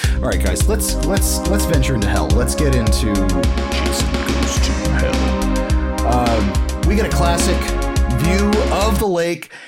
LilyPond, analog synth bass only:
\new Staff \with { instrumentName = "Analog synth bass" } { \clef bass \time 4/4 \key c \minor \tempo 4 = 106 c,8 c,8 c,8 g,,8 c,8 c,8 c,8 c,8 | c,8 c,8 c,8 g,,8 c,8 c,8 c,8 c,8 | c,8 c,8 c,8 g,,8 c,8 c,8 c,8 c,8 | c,8 c,8 c,8 g,,8 c,8 c,8 c,8 c,8 | }